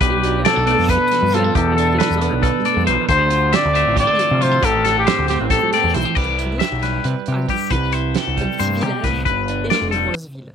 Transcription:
Already playing: D4 B4
0.00 B1 B2 G4 B4, kick, closed hi-hat
0.23 D4, closed hi-hat
0.45 C4 A4 D5, snare, closed hi-hat
0.56 B1 D4
0.66 B3 D4 D5, closed hi-hat
0.79 F2
0.88 A4 B4, kick, closed hi-hat
1.11 A4, snare, closed hi-hat
1.23 G2
1.32 F3 C4 F4 A4, closed hi-hat
1.44 D4
1.55 E2 B2 G4 A4, kick, closed hi-hat
1.77 D4 A4, closed hi-hat
1.99 D4 B4, snare, closed hi-hat
2.11 E2
2.21 B3 D4, closed hi-hat
2.33 B1
2.43 A4 B4, kick, closed hi-hat
2.65 A4 D5, closed hi-hat
2.77 F2
2.86 B1 F3 B4 C5, closed hi-hat
3.09 D2 D3 C5, kick, closed hi-hat
3.30 F4, closed hi-hat
3.52 C4 D5 E5, snare, closed hi-hat
3.65 D2
3.73 A3 F4 E5, closed hi-hat
3.87 A1
3.96 G4 C5 D5, kick, closed hi-hat
4.07 A4
4.19 F4, closed hi-hat
4.31 C3
4.40 A2 F4 G4 C5, closed hi-hat
4.52 A4
4.63 A1 A2 G4 A4, kick, closed hi-hat
4.84 G4 A4, snare, closed hi-hat
4.98 G4
5.07 C4 C5, snare, closed hi-hat
5.19 D2
5.28 A3 C4 G4, snare, closed hi-hat
5.40 A1
5.50 G4 A4, kick, closed hi-hat
5.73 G4 D5, closed hi-hat
5.84 E2
5.94 B1 E3 E4 C5, closed hi-hat
6.05 G4
6.15 C2 B4 D5, kick, crash
6.38 E4, closed hi-hat
6.59 G4 E5, snare, closed hi-hat
6.72 B1
6.82 G3 B4, snare, closed hi-hat
7.04 C3 B4, closed hi-hat
7.26 C3 G4, closed hi-hat
7.49 G2 G4, kick, closed hi-hat
7.70 C2 C3 B4, kick, closed hi-hat
7.92 E4 C5, closed hi-hat
8.14 G4 A4, snare, closed hi-hat
8.28 C2
8.37 G3, kick, closed hi-hat
8.59 G2 C3 C5, closed hi-hat
8.80 B2 C3 G4, closed hi-hat
9.02 C2 A2 B4, kick, snare, closed hi-hat
9.25 G1 G2 B4, kick, closed hi-hat
9.48 D4, closed hi-hat
9.70 F4 D5, snare, closed hi-hat
9.81 F1
9.91 G3 A4, closed hi-hat

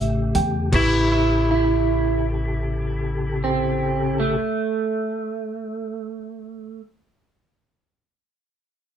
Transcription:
Already playing: A1 C#3 A3 G4 B4 E5 C#6
0.35 E2 G5, closed hi-hat
0.72 A1 C#3 E4 G4 A4 B4 E5 C#6, kick, crash
1.12 E4
1.51 E4
3.44 C4
4.20 A3

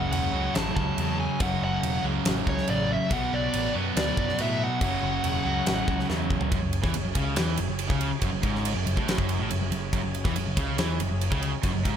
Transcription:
Already playing: F#2 C#3 F#3 G#3 C#4 F#5
0.12 E1 F#5, crash
0.32 C#2 C#3 F#3
0.37 F#2
0.55 A1 A5, snare, crash
0.76 C#2 A5, kick
0.97 E2 F#2 C#3 F#3, crash
1.20 G#5
1.39 F#1 F#2 C#3 F#3 F#5, kick, crash
1.62 F#1 F#5
1.83 E1, crash
2.04 C#2 F#2 C#3 F#3
2.25 A1, snare, crash
2.47 C#2 C#5, kick
2.58 snare
2.67 A1 F#2 C#3 F#3 D5, crash
2.93 E5
3.09 B1 B2 F#3 B3 F#4 D5 F#5, kick, crash
3.14 B3
3.34 B1 D5
3.54 A1, crash
3.74 F#2 B2 F#3 B3
3.96 D2 D5, snare, crash
4.17 F#2, kick
4.29 snare
4.38 A2 B2 F#3 B3 E5, crash
4.64 F#5
4.81 F#1 F#2 C#3 F#3 C#4 G#4, kick, crash
4.85 F#3
5.03 F#1
5.24 E1, crash
5.45 C#2 F#2 C#3 F#3
5.66 A1, snare, crash
5.88 C#2, kick
5.99 snare
6.09 E2 F#2 C#3 F#3, snare
6.30 kick
6.41 floor tom
6.51 F#1 F#2 F#3 C#4 G#4, kick, ride
6.63 F#1 F#2
6.73 ride
6.83 E2 E3, kick, snare
6.94 F#1 F#2, ride
7.05 F#1 F#2
7.15 C#2 C#3, kick, ride
7.36 E2 E3, snare, ride
7.57 F#1 F#2, ride
7.69 F#1 F#2
7.79 ride
7.90 C#2 C#3, kick
8.01 ride
8.10 muted overdriven electric guitar stroke, muted distorted electric guitar stroke, muted picked electric bass stroke
8.22 F#1 F#2, kick, ride
8.33 F#1 F#2
8.42 G#1 G#2, kick, ride
8.55 snare
8.65 ride
8.75 F#1 F#2
8.86 F#1 F#2, ride
8.97 A1 A2, kick
9.08 snare, ride
9.18 F#1 F#2, kick
9.29 ride
9.40 A1 A2
9.50 F#1 F#2, ride
9.61 F#1 F#2
9.71 F#1 F#2, ride
9.93 F#1 F#2, kick, ride
10.04 F#1 F#2
10.14 ride
10.25 E2 E3, kick, snare
10.36 F#1 F#2, ride
10.47 F#1 F#2
10.57 C#2 C#3, kick, ride
10.78 E2 E3, snare, ride
11.00 F#1 F#2, ride
11.11 F#1 F#2
11.21 ride
11.31 C#2 C#3, kick
11.42 ride
11.52 muted overdriven electric guitar stroke, muted picked electric bass stroke, muted distorted electric guitar stroke
11.63 F#1 F#2, kick, ride
11.75 F#1 F#2
11.85 G#1 G#2, kick, ride

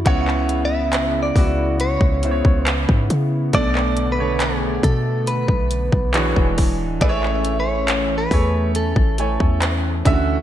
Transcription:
Already playing: E4
0.05 C#2 C#3 B3 E4 C#5 F#5, kick, closed hi-hat
0.28 clap
0.49 closed hi-hat
0.65 E5
0.93 clap, closed hi-hat
1.23 D5
1.36 C#2 C#3 B3 E4 F#4, kick, open hi-hat
1.80 C#5, closed hi-hat
2.01 C#2, kick
2.23 C#3 B3 E4 C5, closed hi-hat
2.31 C#5
2.45 C#2, kick
2.66 B4, clap, closed hi-hat
2.89 G#2, kick
3.10 C#3, closed hi-hat
3.53 B1 B2 D3 A3 B3 D4 D5, kick, closed hi-hat
3.75 clap
3.97 closed hi-hat
4.12 B4
4.18 B2 A3 D4 C#5
4.40 G#4, clap, closed hi-hat
4.83 B2 A4, kick, closed hi-hat
5.27 B4, closed hi-hat
5.48 B1, kick
5.71 closed hi-hat
5.92 B1, kick
6.14 E3 G#3 D4 F#4 G#4 C#5, clap, closed hi-hat
6.36 E1, kick
6.58 kick, open hi-hat
6.80 D1
7.01 A1 E3 A3 C#4 E4 G#4 B4 E5, kick, closed hi-hat
7.09 C#5
7.23 clap
7.45 closed hi-hat
7.60 C#5
7.88 clap, closed hi-hat
8.18 B4
8.31 E2 A3 E4 G#4 C#5, kick, open hi-hat
8.75 A4, closed hi-hat
8.96 A1, kick
9.18 A3 E4 C#5 G#5, closed hi-hat
9.40 E2, kick
9.62 clap, closed hi-hat
10.05 D2 D3 E3 A3 C#4 E4 F#4 E5, kick, closed hi-hat
10.13 F#4

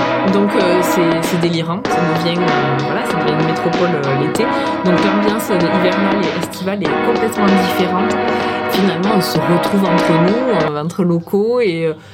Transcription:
Already playing: G#3 B3 C#4 D#4 E4
0.28 kick, open hi-hat
0.47 G#3 B3 C#4 D#4 E4
0.60 B1, kick, closed hi-hat
0.92 closed hi-hat
1.12 kick
1.23 snare, closed hi-hat
1.43 kick
1.53 closed hi-hat
1.84 G#1 D#3 G#3 A#3 B3 F#4, kick, closed hi-hat, crash
2.15 kick, closed hi-hat, tambourine
2.35 D#3 G#3 A#3 B3 F#4, closed hi-hat
2.48 snare, closed hi-hat
2.79 closed hi-hat, tambourine
2.96 D#3 G#3 A#3 B3 F#4
3.10 kick, closed hi-hat
3.28 kick
3.40 kick, closed hi-hat, tambourine
3.73 snare, closed hi-hat
4.03 F#1 D#3 G#3 A#3 B3 F#4, closed hi-hat, tambourine
4.34 C#2 G#3 B3 C#4 D#4 E4, kick, closed hi-hat
4.66 closed hi-hat, tambourine
4.83 G#3 B3 C#4 D#4 E4, closed hi-hat
4.98 snare, closed hi-hat
5.28 kick, closed hi-hat, tambourine
5.47 G#3 B3 C#4 D#4 E4
5.60 B1, kick, closed hi-hat
5.92 closed hi-hat, tambourine
6.12 kick
6.23 snare, closed hi-hat
6.43 kick
6.53 closed hi-hat, tambourine
6.84 G#1 D#3 G#3 A#3 B3 F#4, kick, closed hi-hat
7.16 kick, closed hi-hat, tambourine
7.35 D#3 G#3 A#3 B3 F#4, closed hi-hat
7.48 snare, closed hi-hat
7.79 closed hi-hat, tambourine
7.96 D#3 G#3 A#3 B3 F#4
8.10 kick, closed hi-hat
8.28 kick
8.40 kick, closed hi-hat, tambourine
8.73 snare, closed hi-hat
9.03 F#1 D#3 G#3 A#3 B3 F#4, closed hi-hat, tambourine
9.34 C#2 G#3 B3 C#4 D#4 E4, kick, closed hi-hat
9.66 kick, closed hi-hat, tambourine
9.84 G#3 B3 C#4 D#4 E4, closed hi-hat
9.98 snare, closed hi-hat
10.28 kick, open hi-hat, tambourine
10.47 G#3 B3 C#4 D#4 E4
10.60 B1, kick, closed hi-hat

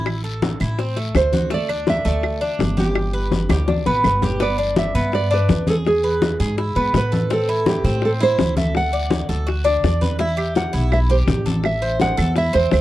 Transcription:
Already playing: A1 E4
0.06 high bongo, high conga, long guiro, claves
0.24 A4, high conga
0.42 high bongo, high conga, short guiro
0.60 A2 E4, high bongo, high conga, short guiro, claves
0.78 C4, high bongo, high conga, long guiro
0.96 A3, high bongo, high conga
1.15 D2 C5, high bongo, low bongo, high conga, short guiro, claves
1.32 F#4, high bongo, high conga, short guiro
1.50 A3 D5, high bongo, high conga, long guiro
1.69 D4, high conga, claves
1.87 E5, high bongo, high conga, short guiro
2.05 D2 A3 D5, high conga, short guiro
2.23 high bongo, high conga, long guiro, claves
2.41 D4, high conga
2.59 G1, high bongo, low bongo, high conga, short guiro
2.77 G4, high conga, short guiro
2.95 high bongo, high conga, long guiro, claves
3.13 B4, high conga
3.31 high bongo, high conga, short guiro
3.49 D2 G4, high bongo, high conga, short guiro, claves
3.60 F#4
3.68 D4, high bongo, high conga, long guiro
3.86 A1 B3, low bongo
4.04 G1 B4, low bongo, short guiro, claves
4.22 G4, low bongo, low conga, short guiro
4.40 B3 D5, high bongo, high conga, long guiro
4.58 D4, high conga
4.76 E5, high bongo, high conga, short guiro
4.95 G2 B3, high conga, short guiro
5.12 D5, high bongo, high conga, long guiro
5.31 D4 B4, high conga
5.49 E2, high bongo, low bongo, high conga, short guiro
5.67 G#4 A4, high conga, short guiro
5.85 G#4, high bongo, high conga, long guiro
6.04 B4, high conga
6.22 high bongo, high conga, short guiro
6.40 G#2 G#4, high bongo, high conga, short guiro
6.58 E4, high bongo, high conga, long guiro
6.76 G#2 B3, high bongo, high conga
6.94 A2 B4, high bongo, low bongo, high conga, short guiro
7.12 A4, high bongo, high conga, short guiro
7.30 C4 A4, high bongo, high conga, long guiro
7.49 E4, high conga
7.66 G4, high bongo, high conga, short guiro
7.84 A2 C4, high conga, short guiro
8.02 A4, high bongo, high conga, long guiro
8.20 E4 C5, high conga
8.38 D2, high bongo, low bongo, high conga, short guiro
8.57 A4 E5, high conga, short guiro
8.75 F#5, high bongo, high conga, long guiro
8.93 D5, high conga
9.10 high bongo, high conga, short guiro
9.29 D2 A4, high bongo, high conga, short guiro
9.47 F#4, high bongo, high conga, long guiro
9.64 D4, high bongo, high conga
9.83 E2 D5, high bongo, low bongo, short guiro
10.01 B4, high bongo, high conga, short guiro
10.19 E4 E5, high bongo, high conga, long guiro
10.37 G4, high conga, claves
10.55 F#5, high bongo, high conga, short guiro
10.73 B1 E4, high conga, short guiro
10.92 E5, high bongo, high conga, long guiro, claves
11.10 G4 C5, high conga
11.27 A1 D5, high bongo, low bongo, high conga, short guiro
11.46 A4, high conga, short guiro
11.63 E5, high bongo, long guiro, claves
11.82 C5, high conga
12.00 F#5, high bongo, high conga, short guiro
12.17 E2 A4, high bongo, high conga, short guiro, claves
12.36 E4 E5, high bongo, high conga, long guiro
12.53 E2 C4 C5, high bongo, high conga
12.71 D2 C5, high bongo, low bongo, high conga, short guiro, claves

